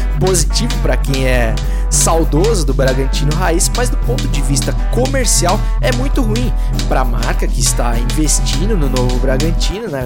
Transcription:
Already playing: wobble bass F#1
0.27 closed hi-hat
0.70 closed hi-hat
1.14 closed hi-hat
1.57 closed hi-hat
2.01 closed hi-hat
2.44 closed hi-hat
2.88 closed hi-hat
3.31 closed hi-hat
3.53 wobble bass E1
3.75 closed hi-hat
4.18 closed hi-hat
4.62 closed hi-hat
5.05 closed hi-hat
5.49 closed hi-hat
5.92 closed hi-hat
6.36 closed hi-hat
6.79 closed hi-hat
7.23 closed hi-hat
7.66 closed hi-hat
8.10 closed hi-hat
8.53 closed hi-hat
8.96 closed hi-hat
9.09 closed hi-hat
9.40 closed hi-hat

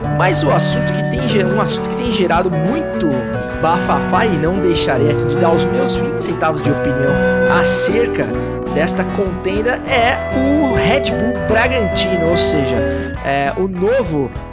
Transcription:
0.03 nylon-string guitar D3, recorder D5
0.47 nylon-string guitar F#3
0.89 nylon-string guitar F#4
1.29 nylon-string guitar A3, recorder B4
1.70 nylon-string guitar F#3, recorder A4
2.12 nylon-string guitar A3
2.51 nylon-string guitar F#4, recorder C#5 D5
2.93 nylon-string guitar A3
3.33 nylon-string guitar B2, recorder B4
3.73 nylon-string guitar F#3
4.13 nylon-string guitar F#4
4.55 nylon-string guitar D4, recorder A4
4.96 nylon-string guitar A#2, recorder A#4
5.36 nylon-string guitar F#3
5.77 nylon-string guitar F#4
6.20 nylon-string guitar E4, recorder F#4
6.64 nylon-string guitar B2, recorder B4
7.07 nylon-string guitar F#3
7.49 nylon-string guitar F#4
7.88 nylon-string guitar D4, recorder G4
8.28 nylon-string guitar B3, recorder F#4
8.70 nylon-string guitar F#3
9.09 nylon-string guitar F#4
9.50 nylon-string guitar D4
9.90 nylon-string guitar E2, recorder E5
10.31 nylon-string guitar G3
10.70 nylon-string guitar G4
11.10 nylon-string guitar B3, recorder D5
11.50 nylon-string guitar E2, recorder E5
11.92 nylon-string guitar G3
12.33 nylon-string guitar G4
12.77 nylon-string guitar C#4, recorder C#5

